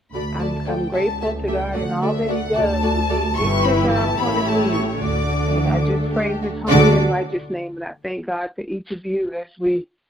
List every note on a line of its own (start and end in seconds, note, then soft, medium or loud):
0.13 0.84 D2 soft
0.13 0.85 D2 soft
0.13 0.21 A3 soft
0.13 0.21 F#4 soft
0.13 0.23 A4 soft
0.13 0.23 D5 soft
0.13 0.38 B5 medium
0.39 0.47 A3 soft
0.39 0.47 F#4 soft
0.39 0.49 A4 soft
0.39 0.49 D5 soft
0.39 0.67 A5 soft
0.66 0.75 A3 soft
0.66 0.75 F#4 soft
0.66 0.74 A4 soft
0.66 0.74 D5 soft
0.66 0.94 G5 medium
0.93 1.65 C#2 soft
0.93 1.66 C#2 soft
0.93 1.02 A3 soft
0.93 1.02 G4 soft
0.93 1.01 A4 soft
0.93 1.02 E5 soft
0.93 1.20 A5 medium
1.21 1.29 A3 soft
1.21 1.29 G4 soft
1.21 1.30 A4 soft
1.21 1.30 E5 soft
1.21 1.29 A5 medium
1.47 1.56 A3 soft
1.47 1.56 G4 soft
1.47 1.55 A4 soft
1.47 1.55 E5 soft
1.47 1.75 G5 medium
1.74 2.46 D2 medium
1.74 1.82 A3 medium
1.74 1.82 F#4 medium
1.74 1.83 A4 soft
1.74 1.82 D5 soft
1.74 2.01 F#5 medium
2.01 2.10 A3 soft
2.01 2.10 F#4 medium
2.01 2.10 A4 soft
2.01 2.10 D5 soft
2.01 2.28 E5 medium
2.28 2.37 A3 medium
2.28 2.37 F#4 soft
2.28 2.36 A4 soft
2.28 2.36 D5 soft
2.28 2.55 F#5 medium
2.55 3.26 D2 medium
2.55 2.64 A3 medium
2.55 2.64 F#4 medium
2.55 2.64 A4 medium
2.55 2.63 D5 medium
2.55 3.35 A5 medium
2.82 2.90 A3 medium
2.82 2.90 F#4 medium
2.82 2.91 A4 medium
2.82 2.91 D5 medium
3.09 3.18 A3 medium
3.09 3.17 F#4 medium
3.09 3.18 A4 medium
3.09 3.17 D5 medium
3.35 4.13 G1 medium
3.35 4.13 G2 medium
3.35 4.13 E3 medium
3.35 4.13 E4 medium
3.35 4.13 G4 medium
3.35 4.14 B4 medium
3.35 3.62 C#6 loud
3.63 3.90 B5 medium
3.90 4.17 A5 medium
4.16 4.99 A1 medium
4.16 4.98 A2 medium
4.16 4.98 A3 medium
4.16 4.98 E4 medium
4.16 4.99 G4 medium
4.16 4.99 C#5 medium
4.16 4.45 B5 medium
4.46 4.73 A5 medium
4.73 4.81 C#6 medium
5.00 6.49 D2 medium
5.00 6.49 D3 medium
5.00 6.46 A3 medium
5.00 6.46 D4 medium
5.00 5.78 F#4 soft
5.00 5.80 D5 soft
5.00 5.83 D6 medium
5.85 6.11 A4 medium
6.13 6.41 G4 medium
6.41 6.49 F#4 soft
6.69 7.01 D2 medium
6.69 7.01 D3 medium
6.69 7.01 A3 medium
6.69 7.01 D4 medium
6.69 7.00 F#4 medium
6.69 7.00 D5 medium
6.69 7.02 D6 medium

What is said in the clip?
I'm I'm grateful to God and all that He does, and He meets us at our point of need. And I just praise His holy and righteous name, and I thank God for each of you as we